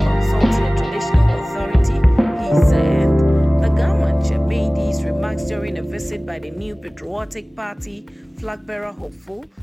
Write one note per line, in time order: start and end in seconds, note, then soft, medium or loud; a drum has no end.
0.00 0.78 G1 loud
0.00 2.50 D3 medium
0.00 2.55 F3 medium
0.00 2.58 G3 medium
0.00 2.59 A#3 medium
0.00 2.61 F4 medium
0.00 2.59 G4 medium
0.00 2.59 F5 medium
0.00 2.59 A#5 medium
0.40 snare loud
0.40 closed hi-hat medium
0.84 closed hi-hat medium
1.14 1.27 A1 medium
1.14 kick medium
1.28 closed hi-hat medium
1.60 muted upright bass stroke soft
1.73 2.11 G1 medium
1.73 kick medium
1.73 closed hi-hat medium
2.04 kick loud
2.18 2.45 F5 medium
2.18 snare loud
2.18 closed hi-hat medium
2.46 2.61 D5 medium
2.46 closed hi-hat soft
2.51 7.03 D3 medium
2.57 7.09 F3 medium
2.62 7.15 D2 medium
2.62 7.14 A3 medium
2.62 2.89 A#4 medium
2.62 7.16 C5 medium
2.62 7.16 D5 medium
2.62 7.16 E5 medium
2.62 kick loud
2.68 7.20 C4 medium
2.73 7.25 E4 medium
2.90 3.32 G4 medium